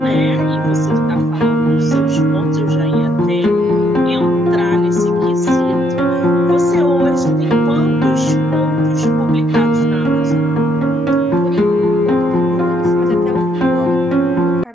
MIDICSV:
0, 0, Header, 1, 2, 480
1, 0, Start_track
1, 0, Key_signature, -4, "minor"
1, 0, Tempo, 508475
1, 1086, Time_signature, 4, 2, 24, 8
1, 13816, End_track
2, 0, Start_track
2, 0, Title_t, "Felt piano"
2, 0, Program_c, 0, 0
2, 0, Control_c, 0, 64, 127
2, 0, Note_on_c, 0, 51, 70
2, 0, Note_on_c, 0, 58, 103
2, 0, Note_on_c, 0, 60, 104
2, 116, Note_off_c, 0, 60, 0
2, 128, Note_off_c, 0, 51, 0
2, 128, Note_on_c, 0, 51, 85
2, 355, Note_off_c, 0, 51, 0
2, 367, Note_on_c, 0, 63, 76
2, 595, Note_off_c, 0, 63, 0
2, 607, Note_on_c, 0, 51, 76
2, 834, Note_off_c, 0, 51, 0
2, 848, Note_off_c, 0, 58, 0
2, 848, Note_on_c, 0, 58, 74
2, 984, Note_off_c, 0, 58, 0
2, 1091, Note_on_c, 0, 51, 84
2, 1100, Control_c, 0, 64, 0
2, 1249, Control_c, 0, 64, 127
2, 1316, Note_off_c, 0, 51, 0
2, 1328, Note_on_c, 0, 58, 103
2, 1555, Note_off_c, 0, 58, 0
2, 1566, Note_on_c, 0, 51, 71
2, 1794, Note_off_c, 0, 51, 0
2, 1804, Note_on_c, 0, 61, 97
2, 2033, Note_off_c, 0, 61, 0
2, 2045, Note_on_c, 0, 51, 84
2, 2272, Note_off_c, 0, 51, 0
2, 2287, Note_on_c, 0, 51, 72
2, 2512, Note_off_c, 0, 51, 0
2, 2526, Note_on_c, 0, 51, 72
2, 2754, Note_off_c, 0, 51, 0
2, 2764, Note_on_c, 0, 58, 73
2, 2993, Note_off_c, 0, 58, 0
2, 3008, Note_on_c, 0, 53, 75
2, 3019, Control_c, 0, 64, 0
2, 3199, Control_c, 0, 64, 127
2, 3235, Note_off_c, 0, 53, 0
2, 3247, Note_on_c, 0, 56, 107
2, 3474, Note_off_c, 0, 56, 0
2, 3485, Note_on_c, 0, 53, 71
2, 3714, Note_off_c, 0, 53, 0
2, 3729, Note_on_c, 0, 60, 95
2, 3955, Note_off_c, 0, 60, 0
2, 3969, Note_on_c, 0, 53, 82
2, 4195, Note_off_c, 0, 53, 0
2, 4209, Note_on_c, 0, 65, 75
2, 4435, Note_off_c, 0, 65, 0
2, 4451, Note_on_c, 0, 53, 78
2, 4677, Note_off_c, 0, 53, 0
2, 4685, Note_on_c, 0, 56, 77
2, 4822, Note_off_c, 0, 56, 0
2, 4926, Note_on_c, 0, 53, 81
2, 4938, Control_c, 0, 64, 0
2, 5103, Control_c, 0, 64, 127
2, 5154, Note_off_c, 0, 53, 0
2, 5166, Note_on_c, 0, 60, 99
2, 5394, Note_off_c, 0, 60, 0
2, 5405, Note_on_c, 0, 53, 74
2, 5633, Note_off_c, 0, 53, 0
2, 5645, Note_on_c, 0, 61, 97
2, 5873, Note_off_c, 0, 61, 0
2, 5886, Note_on_c, 0, 53, 81
2, 6114, Note_off_c, 0, 53, 0
2, 6127, Note_on_c, 0, 65, 79
2, 6354, Note_off_c, 0, 65, 0
2, 6363, Note_on_c, 0, 53, 76
2, 6592, Note_off_c, 0, 53, 0
2, 6605, Note_on_c, 0, 60, 77
2, 6742, Note_off_c, 0, 60, 0
2, 6844, Note_on_c, 0, 51, 80
2, 6857, Control_c, 0, 64, 0
2, 6993, Control_c, 0, 64, 127
2, 7073, Note_off_c, 0, 51, 0
2, 7086, Note_on_c, 0, 58, 105
2, 7314, Note_off_c, 0, 58, 0
2, 7326, Note_on_c, 0, 51, 74
2, 7554, Note_off_c, 0, 51, 0
2, 7567, Note_on_c, 0, 60, 99
2, 7794, Note_off_c, 0, 60, 0
2, 7808, Note_on_c, 0, 51, 84
2, 8035, Note_off_c, 0, 51, 0
2, 8047, Note_on_c, 0, 63, 79
2, 8274, Note_off_c, 0, 63, 0
2, 8287, Note_on_c, 0, 51, 77
2, 8514, Note_off_c, 0, 51, 0
2, 8525, Note_on_c, 0, 58, 74
2, 8662, Note_off_c, 0, 58, 0
2, 8766, Note_on_c, 0, 51, 82
2, 8780, Control_c, 0, 64, 0
2, 8930, Control_c, 0, 64, 127
2, 8994, Note_off_c, 0, 51, 0
2, 9007, Note_on_c, 0, 58, 105
2, 9234, Note_off_c, 0, 58, 0
2, 9250, Note_on_c, 0, 51, 72
2, 9476, Note_off_c, 0, 51, 0
2, 9488, Note_on_c, 0, 61, 94
2, 9715, Note_off_c, 0, 61, 0
2, 9726, Note_on_c, 0, 51, 79
2, 9954, Note_off_c, 0, 51, 0
2, 9969, Note_on_c, 0, 58, 80
2, 10104, Note_off_c, 0, 58, 0
2, 10206, Note_on_c, 0, 61, 80
2, 10434, Note_off_c, 0, 61, 0
2, 10448, Note_on_c, 0, 61, 101
2, 10675, Note_off_c, 0, 61, 0
2, 10686, Note_on_c, 0, 53, 86
2, 10699, Control_c, 0, 64, 0
2, 10866, Control_c, 0, 64, 127
2, 10914, Note_off_c, 0, 53, 0
2, 10927, Note_on_c, 0, 56, 110
2, 11154, Note_off_c, 0, 56, 0
2, 11168, Note_on_c, 0, 53, 71
2, 11395, Note_off_c, 0, 53, 0
2, 11407, Note_on_c, 0, 60, 92
2, 11635, Note_off_c, 0, 60, 0
2, 11645, Note_on_c, 0, 53, 83
2, 11874, Note_off_c, 0, 53, 0
2, 11885, Note_on_c, 0, 65, 77
2, 12113, Note_off_c, 0, 65, 0
2, 12127, Note_on_c, 0, 53, 77
2, 12354, Note_off_c, 0, 53, 0
2, 12370, Note_on_c, 0, 56, 75
2, 12505, Note_off_c, 0, 56, 0
2, 12606, Note_on_c, 0, 53, 85
2, 12620, Control_c, 0, 64, 0
2, 12760, Control_c, 0, 64, 127
2, 12834, Note_off_c, 0, 53, 0
2, 12847, Note_on_c, 0, 60, 102
2, 13074, Note_off_c, 0, 60, 0
2, 13086, Note_on_c, 0, 53, 70
2, 13314, Note_off_c, 0, 53, 0
2, 13322, Note_on_c, 0, 61, 94
2, 13552, Note_off_c, 0, 61, 0
2, 13565, Note_on_c, 0, 53, 85
2, 13793, Note_off_c, 0, 53, 0
2, 13816, End_track
0, 0, End_of_file